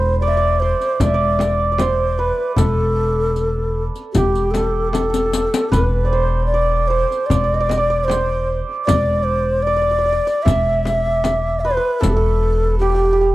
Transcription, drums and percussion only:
0.21 tombak ka soft
0.41 tombak ka soft
0.80 riq soft
0.80 tombak ka soft
1.00 riq medium
1.00 tombak dum medium
1.00 frame drum medium
1.20 tombak ka soft
1.39 riq soft
1.39 tombak tek medium
1.39 frame drum medium
1.60 tombak ka soft
1.78 riq soft
1.78 tombak tek medium
1.78 frame drum medium
2.38 tombak ka soft
2.56 riq medium
2.56 tombak dum medium
2.56 frame drum medium
2.77 tombak ka soft
3.36 riq soft
3.36 tombak ka soft
3.56 tombak ka soft
3.95 riq soft
3.95 tombak ka soft
4.15 riq medium
4.15 tombak dum medium
4.15 frame drum medium
4.35 riq soft
4.54 riq soft
4.54 tombak tek medium
4.54 frame drum medium
4.74 tombak ka soft
4.93 riq medium
4.93 tombak tek medium
4.93 frame drum medium
5.14 riq medium
5.32 riq medium
5.32 tombak ka soft
5.52 riq medium
5.52 tombak ka soft
5.72 riq medium
5.72 tombak dum medium
5.72 frame drum medium
5.92 tombak ka soft
6.52 tombak ka soft
6.71 tombak ka soft
7.11 riq soft
7.11 tombak ka soft
7.30 riq medium
7.30 tombak dum medium
7.30 frame drum medium
7.50 tombak ka soft
7.69 riq soft
7.69 tombak tek medium
7.69 frame drum medium
8.10 riq soft
8.10 tombak tek medium
8.10 frame drum medium
8.69 tombak ka soft
8.88 riq medium
8.88 tombak dum medium
8.88 frame drum medium
9.09 tombak ka soft
9.68 tombak ka soft
9.87 tombak ka soft
10.27 riq soft
10.27 tombak ka soft
10.46 riq medium
10.46 frame drum medium
10.46 tombak dum medium
10.66 tombak ka soft
10.85 riq soft
10.85 tombak tek medium
10.85 frame drum medium
11.06 tombak ka soft
11.24 riq soft
11.24 tombak tek medium
11.24 frame drum medium
12.02 riq medium
12.02 tombak dum medium
12.02 frame drum medium
12.23 tombak ka soft
12.82 tombak ka soft
13.01 tombak ka soft

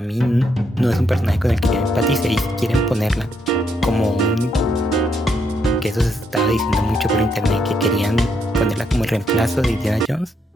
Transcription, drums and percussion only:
0.20 high tom medium
0.41 high tom soft
0.56 mid tom medium
0.77 mid tom medium
0.92 mid tom medium
1.13 mid tom medium
1.28 floor tom medium
1.49 floor tom medium
1.65 kick loud
1.65 closed hi-hat loud
1.65 cabasa medium
1.85 closed hi-hat soft
1.85 cabasa soft
2.01 closed hi-hat medium
2.01 cabasa medium
2.22 closed hi-hat soft
2.22 cabasa medium
2.37 kick loud
2.37 cross-stick loud
2.37 closed hi-hat medium
2.37 cabasa medium
2.59 cabasa soft
2.74 kick loud
2.74 closed hi-hat medium
2.74 cabasa soft
2.94 closed hi-hat soft
2.94 cabasa medium
3.10 kick loud
3.10 closed hi-hat medium
3.10 cabasa medium
3.32 cabasa soft
3.46 closed hi-hat medium
3.46 cabasa soft
3.67 closed hi-hat soft
3.67 cabasa medium
3.83 kick loud
3.83 cross-stick loud
3.83 closed hi-hat medium
3.83 cabasa medium
4.04 closed hi-hat soft
4.04 cabasa medium
4.19 closed hi-hat medium
4.19 cabasa soft
4.40 cabasa medium
4.55 kick loud
4.55 closed hi-hat medium
4.55 cabasa medium
4.75 closed hi-hat soft
4.75 cabasa soft
4.92 closed hi-hat medium
4.92 cabasa soft
5.12 closed hi-hat medium
5.12 cabasa medium
5.27 kick loud
5.27 cross-stick loud
5.27 closed hi-hat medium
5.27 cabasa medium
5.50 cabasa soft
5.64 kick medium
5.64 closed hi-hat medium
5.64 cabasa medium
5.85 closed hi-hat soft
5.85 cabasa medium
6.00 kick loud
6.00 closed hi-hat medium
6.00 cabasa medium
6.23 cabasa soft
6.36 closed hi-hat medium
6.36 cabasa soft
6.58 closed hi-hat soft
6.58 cabasa medium
6.73 kick loud
6.73 cross-stick loud
6.73 closed hi-hat medium
6.73 cabasa medium
6.94 closed hi-hat soft
6.94 cabasa medium
7.09 closed hi-hat medium
7.09 cabasa soft
7.31 cabasa medium
7.45 kick loud
7.45 closed hi-hat medium
7.45 cabasa medium
7.66 closed hi-hat soft
7.66 cabasa soft
7.82 closed hi-hat medium
7.82 cabasa soft
8.03 closed hi-hat soft
8.03 cabasa medium
8.18 kick loud
8.18 cross-stick loud
8.18 closed hi-hat medium
8.18 cabasa medium
8.41 cabasa soft
8.55 kick medium
8.55 closed hi-hat medium
8.55 cabasa medium
8.76 closed hi-hat soft
8.76 cabasa medium
8.91 kick loud
8.91 closed hi-hat medium
8.91 cabasa medium
9.14 cabasa soft
9.27 closed hi-hat medium
9.27 cabasa soft
9.49 closed hi-hat soft
9.49 cabasa medium
9.64 kick loud
9.64 cross-stick loud
9.64 closed hi-hat medium
9.64 cabasa medium
9.86 closed hi-hat soft
9.86 cabasa medium
10.01 closed hi-hat medium
10.01 cabasa soft

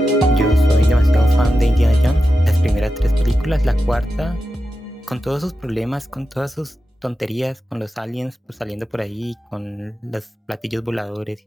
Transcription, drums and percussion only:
0.08 closed hi-hat medium
0.21 kick loud
0.21 closed hi-hat medium
0.70 closed hi-hat medium
0.83 kick loud
0.83 closed hi-hat medium
1.31 closed hi-hat soft
1.45 kick loud
1.45 closed hi-hat medium
1.62 closed hi-hat soft
1.93 closed hi-hat medium
2.07 kick loud
2.07 closed hi-hat medium
2.24 closed hi-hat soft
2.55 closed hi-hat medium
2.68 kick loud
2.68 closed hi-hat medium
3.17 closed hi-hat medium
3.30 kick loud
3.30 closed hi-hat medium
3.78 closed hi-hat medium
3.92 kick loud
3.92 closed hi-hat medium
4.10 closed hi-hat soft
4.41 closed hi-hat medium
4.54 kick loud
4.54 closed hi-hat medium
4.72 closed hi-hat soft
5.03 closed hi-hat medium
5.16 kick medium
5.16 closed hi-hat medium
5.64 closed hi-hat soft
5.78 kick loud
5.78 closed hi-hat medium
5.95 closed hi-hat soft
6.26 closed hi-hat soft
6.39 kick medium
6.39 closed hi-hat medium
6.57 closed hi-hat soft
6.88 closed hi-hat soft
7.01 kick medium
7.01 closed hi-hat medium
7.18 closed hi-hat soft
7.50 closed hi-hat soft

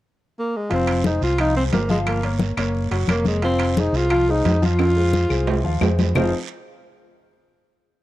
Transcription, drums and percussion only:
0.71 high conga soft
0.71 high timbale medium
0.71 long guiro medium
0.87 high conga soft
0.87 high timbale medium
0.87 claves medium
1.04 high conga medium
1.04 short guiro medium
1.21 high conga soft
1.21 short guiro medium
1.38 high conga soft
1.38 high timbale medium
1.38 long guiro medium
1.38 claves medium
1.56 high conga soft
1.73 high conga medium
1.73 high timbale medium
1.73 low timbale medium
1.73 short guiro medium
1.89 high conga medium
1.89 short guiro medium
2.06 high conga soft
2.06 high timbale medium
2.06 long guiro medium
2.06 claves medium
2.23 high conga soft
2.23 high timbale medium
2.39 high conga medium
2.39 short guiro medium
2.57 high conga soft
2.57 high timbale medium
2.57 short guiro medium
2.57 claves medium
2.74 high conga soft
2.74 long guiro medium
2.91 high conga soft
2.91 high timbale medium
3.08 high conga medium
3.08 high timbale medium
3.08 short guiro medium
3.08 claves medium
3.25 high conga medium
3.25 short guiro medium
3.42 high conga soft
3.42 high timbale medium
3.42 long guiro medium
3.59 high conga soft
3.59 high timbale medium
3.59 claves medium
3.77 high conga medium
3.77 short guiro medium
3.94 high conga soft
3.94 short guiro medium
4.10 high conga soft
4.10 high timbale medium
4.10 long guiro medium
4.10 claves medium
4.29 high conga soft
4.45 high conga medium
4.45 high timbale medium
4.45 low timbale medium
4.45 short guiro medium
4.62 high conga medium
4.62 short guiro medium
4.79 high conga soft
4.79 high timbale medium
4.79 long guiro medium
4.79 claves medium
4.97 high conga soft
5.13 high conga medium
5.13 short guiro medium
5.30 high conga soft
5.30 short guiro medium
5.30 claves medium
5.47 high conga soft
5.47 low timbale loud
5.47 long guiro medium
5.65 high conga soft
5.81 high conga medium
5.81 low timbale loud
5.81 short guiro medium
5.81 claves medium
5.99 high conga medium
5.99 low timbale medium
5.99 short guiro medium
6.15 low conga loud
6.15 low timbale loud
6.15 long guiro medium
6.15 claves loud

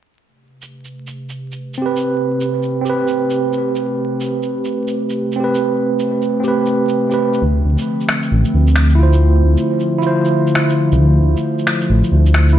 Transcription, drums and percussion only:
0.62 shaker soft
0.84 shaker soft
1.07 shaker medium
1.29 shaker soft
1.52 shaker medium
1.74 shaker soft
1.96 shaker medium
2.41 shaker medium
2.63 shaker soft
2.86 shaker medium
3.08 shaker soft
3.30 shaker medium
3.53 shaker soft
3.75 shaker medium
4.20 shaker medium
4.43 shaker soft
4.65 shaker medium
4.87 shaker soft
5.10 shaker medium
5.32 shaker soft
5.55 shaker soft
5.99 shaker soft
6.22 shaker soft
6.44 shaker soft
6.66 shaker soft
6.88 shaker soft
7.11 shaker soft
7.33 shaker soft
7.78 shaker soft
8.00 shaker soft
8.09 finger snap medium
8.23 shaker soft
8.45 shaker soft
8.67 shaker soft
8.76 finger snap medium
8.90 shaker soft
9.13 shaker soft
9.57 shaker soft
9.80 shaker soft
10.02 shaker soft
10.25 shaker soft
10.47 shaker soft
10.55 finger snap medium
10.70 shaker soft
10.92 shaker soft
11.37 shaker medium
11.59 shaker soft
11.67 finger snap medium
11.81 shaker medium
12.04 shaker soft
12.26 shaker medium
12.34 finger snap medium
12.49 shaker soft

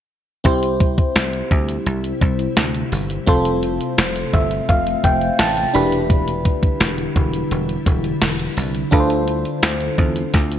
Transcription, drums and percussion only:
0.45 kick loud
0.45 closed hi-hat medium
0.63 closed hi-hat medium
0.80 kick medium
0.80 closed hi-hat medium
0.98 kick medium
0.98 closed hi-hat soft
1.16 snare loud
1.16 closed hi-hat medium
1.33 closed hi-hat soft
1.51 kick medium
1.51 closed hi-hat medium
1.69 closed hi-hat medium
1.86 closed hi-hat medium
2.04 closed hi-hat soft
2.21 kick medium
2.21 closed hi-hat medium
2.39 closed hi-hat soft
2.57 snare loud
2.57 closed hi-hat medium
2.75 closed hi-hat medium
2.92 open hi-hat medium
3.10 closed hi-hat soft
3.27 kick loud
3.27 closed hi-hat medium
3.45 closed hi-hat medium
3.63 closed hi-hat medium
3.81 closed hi-hat soft
3.98 snare loud
3.98 closed hi-hat medium
4.16 closed hi-hat soft
4.33 kick medium
4.33 closed hi-hat medium
4.51 closed hi-hat medium
4.69 kick medium
4.69 closed hi-hat medium
4.87 closed hi-hat soft
5.04 kick medium
5.04 closed hi-hat medium
5.21 closed hi-hat soft
5.39 snare loud
5.39 closed hi-hat loud
5.57 closed hi-hat medium
5.75 open hi-hat medium
5.92 closed hi-hat soft
6.10 kick loud
6.10 closed hi-hat medium
6.28 closed hi-hat medium
6.45 kick medium
6.45 closed hi-hat medium
6.63 kick medium
6.63 closed hi-hat soft
6.80 snare loud
6.80 closed hi-hat medium
6.98 closed hi-hat soft
7.16 kick medium
7.16 closed hi-hat medium
7.33 closed hi-hat medium
7.51 closed hi-hat medium
7.69 closed hi-hat soft
7.86 kick medium
7.86 closed hi-hat medium
8.04 closed hi-hat soft
8.22 snare loud
8.22 closed hi-hat medium
8.39 closed hi-hat medium
8.57 open hi-hat medium
8.75 closed hi-hat soft
8.92 kick loud
8.92 closed hi-hat medium
9.10 closed hi-hat medium
9.28 closed hi-hat medium
9.45 closed hi-hat soft
9.63 snare loud
9.63 closed hi-hat medium
9.80 closed hi-hat soft
9.98 kick medium
9.98 closed hi-hat medium
10.16 closed hi-hat soft
10.34 kick medium
10.34 snare medium
10.34 closed hi-hat medium
10.52 closed hi-hat soft

